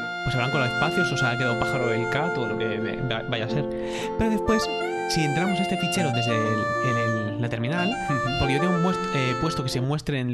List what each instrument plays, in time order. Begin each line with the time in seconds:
Already playing: steel-string acoustic guitar F4, harmonica F5
0.01 steel-string acoustic guitar F3
0.35 steel-string acoustic guitar C4
0.50 steel-string acoustic guitar A3
0.83 steel-string acoustic guitar F4
1.00 steel-string acoustic guitar C3
1.33 steel-string acoustic guitar C4
1.49 steel-string acoustic guitar A3 F4
1.81 steel-string acoustic guitar A4
1.99 steel-string acoustic guitar F3
2.31 steel-string acoustic guitar C4
2.49 steel-string acoustic guitar A3
2.81 steel-string acoustic guitar F4
2.98 steel-string acoustic guitar C3
3.31 steel-string acoustic guitar C4
3.48 steel-string acoustic guitar A3 F4
3.81 steel-string acoustic guitar A4
3.98 steel-string acoustic guitar F3 A3 C4 F4 A4
4.31 steel-string acoustic guitar C4
4.48 steel-string acoustic guitar F3 A4, harmonica D5
4.65 harmonica F5
4.80 steel-string acoustic guitar F4, harmonica G5
4.97 steel-string acoustic guitar F3
5.30 steel-string acoustic guitar C4
5.46 steel-string acoustic guitar F3, harmonica F5
5.78 steel-string acoustic guitar F4, harmonica F5
5.94 steel-string acoustic guitar A#2, harmonica G5
6.13 harmonica F5
6.27 steel-string acoustic guitar D4, harmonica D5
6.43 steel-string acoustic guitar A#2 A#4, harmonica D5
6.75 steel-string acoustic guitar F4
6.93 steel-string acoustic guitar A#2
7.25 steel-string acoustic guitar D4
7.44 steel-string acoustic guitar D3
7.74 steel-string acoustic guitar D#3, harmonica F5
7.92 steel-string acoustic guitar F3, harmonica G5
8.10 harmonica D5
8.24 steel-string acoustic guitar C4, harmonica F5
8.42 steel-string acoustic guitar F3 A4, harmonica G5
8.61 harmonica D5
8.73 steel-string acoustic guitar F4, harmonica A4
8.91 steel-string acoustic guitar F3
9.23 steel-string acoustic guitar C4
9.38 steel-string acoustic guitar F3
9.72 steel-string acoustic guitar F4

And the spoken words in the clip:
pues habrán los espacios, o sea, ha quedado pájaro el cat o lo que vaya a ser. Pero después, si entramos a este fichero desde el- el- el- la terminal, porque yo tengo eh, puesto que se muestren